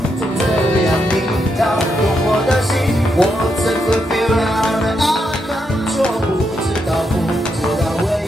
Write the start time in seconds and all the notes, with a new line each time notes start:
Already playing: E4
0.04 C3 F#4, muted nylon-string guitar stroke, cajon bass
0.22 G3, cajon slap
0.31 E3 G3 C4 E4
0.35 E3 G3 C4 E4
0.40 C3 E3 G3 C4 E4 C5, cajon slap, clap
0.57 B4, cajon bass, cajon slap
0.75 C3 E3 G3 C4 E4 A4, cajon bass
0.92 G3 C4 E4 G4
1.10 B2 B4, muted nylon-string guitar stroke, cajon bass, cajon slap, clap
1.28 C3 G3 C4 E4
1.46 D3 F4, muted nylon-string guitar stroke, cajon bass
1.63 F3, cajon slap
1.73 D3 A3 D4 F4
1.77 D3 A3 D4 F4
1.81 D3 A3 D4 F4 A#4, cajon slap, clap
1.98 A4, cajon bass, cajon slap
2.15 D3 A3 D4 F4 G4, cajon bass, cajon slap
2.33 A3 D4 F4
2.50 A4, muted nylon-string guitar stroke, cajon bass, cajon slap, clap
2.70 A3 D4 F4
2.87 A#2 D3 A#3 D4 F4, cajon bass
2.95 E4
3.03 D3 A#3 D4 F4
3.22 D3 A#3 D4 F4 A4, cajon slap, clap
3.40 A#3 D4 F4 G4, cajon bass, cajon slap
3.58 F4, muted nylon-string guitar stroke, cajon bass, cajon slap
3.67 E4
3.76 A#3 D4 F4
3.93 cajon slap, clap
4.11 G4
4.28 A2 E3 A3 C#4 E4 A4, cajon bass
4.45 E3 A3 C#4 E4, cajon slap
4.63 E3 A3 C#4 E4, cajon slap, clap
4.81 A3 C#4 E4, cajon bass, cajon slap, clap
4.98 muted nylon-string guitar stroke, cajon bass, cajon slap
5.15 A3 C#4 E4
5.34 C#4, cajon bass, cajon slap, clap
5.53 E4
5.69 A2 E3 A3 C#4 E4, cajon bass
5.87 A3 C#4 E4, cajon slap
6.05 E3 A3 C#4 E4 F4, cajon slap, clap
6.22 G#4, cajon bass, cajon slap, clap
6.40 A4, muted nylon-string guitar stroke, cajon bass
6.49 E3 A3 C#4 E4
6.53 E3 A3 C#4 E4
6.58 A2 E3 A3 C#4 E4 G4
6.75 E3 A3 C#4 E4 F#4, cajon slap, clap
6.92 A3 C#4 E4 F4
7.10 A2 E3 A3 C#4 E4, cajon bass
7.28 A3 C#4 E4 F4, cajon slap
7.46 E3 A3 C#4 E4, cajon slap, clap
7.63 D4, cajon bass, cajon slap
7.81 E3 C#4, muted nylon-string guitar stroke, cajon bass
7.85 E3 A3 C#4 E4
7.90 A3 C#4 E4
7.94 E3 A3 C#4 E4
7.98 A2 E3 A3 C#4 E4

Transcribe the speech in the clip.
怎么这样？你要懂我的心，我这个 feel out of control。不知道，不知道为